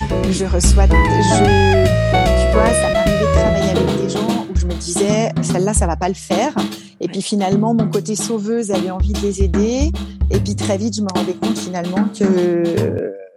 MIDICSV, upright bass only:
0, 0, Header, 1, 3, 480
1, 0, Start_track
1, 0, Tempo, 404313
1, 277, Time_signature, 3, 2, 24, 8
1, 15416, End_track
2, 0, Start_track
2, 0, Title_t, "Upright bass"
2, 0, Program_c, 0, 32
2, 109, Note_on_c, 0, 33, 67
2, 261, Note_off_c, 0, 33, 0
2, 269, Note_on_c, 0, 37, 79
2, 739, Note_off_c, 0, 37, 0
2, 760, Note_on_c, 0, 35, 102
2, 1225, Note_off_c, 0, 35, 0
2, 1233, Note_on_c, 0, 33, 87
2, 1701, Note_off_c, 0, 33, 0
2, 1710, Note_on_c, 0, 30, 80
2, 2175, Note_off_c, 0, 30, 0
2, 2183, Note_on_c, 0, 33, 95
2, 2656, Note_off_c, 0, 33, 0
2, 2668, Note_on_c, 0, 35, 93
2, 3139, Note_off_c, 0, 35, 0
2, 3155, Note_on_c, 0, 37, 82
2, 3455, Note_off_c, 0, 37, 0
2, 3632, Note_on_c, 0, 39, 100
2, 4098, Note_off_c, 0, 39, 0
2, 4105, Note_on_c, 0, 40, 91
2, 4578, Note_off_c, 0, 40, 0
2, 15416, End_track
3, 0, Start_track
3, 0, Title_t, "Muted upright bass strokes"
3, 3470, Note_on_c, 9, 29, 40
3, 3589, Note_off_c, 9, 29, 0
3, 15416, End_track
0, 0, End_of_file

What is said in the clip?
Je reçois, je, tu vois, ça m'est arrivé de travailler avec des gens où je me disais, celle-là, ça va pas le faire. Et puis finalement, mon côté sauveuse avait envie de les aider. Et puis très vite, je me rendais compte finalement que